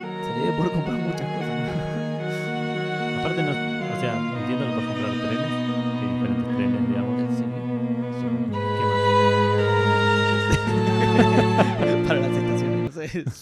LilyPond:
<<
  \new Staff \with { instrumentName = "Violin" } { \time 4/4 \key ees \minor \tempo 4 = 56 bes''8. ges''16 aes''16 ges''16 aes''8 ges''4. f''8 | dis''2~ dis''8 r4. | ces'''4 bes''4 a''4 d''4 | }
  \new Staff \with { instrumentName = "Violin" } { \time 4/4 \key ees \minor bes'8. ges'16 aes'16 ges'16 aes'8 ges'4. f'8 | dis'2~ dis'8 r4. | ces''4 bes'4 a'4 d'4 | }
  \new Staff \with { instrumentName = "Viola" } { \time 4/4 \key ees \minor ges16 bes16 ges16 bes16 ges16 bes16 ges16 bes16 ges16 bes16 ges16 bes16 ges16 bes16 ges16 bes16 | b16 ais16 b16 ais16 b16 ais16 b16 ais16 b16 ais16 b16 ais16 b16 ais16 b16 ais16 | aes2 ges4 f4 | }
  \new Staff \with { instrumentName = "Cello" } { \clef bass \time 4/4 \key ees \minor ees1 | b,1 | aes,2 a,4 bes,4 | }
>>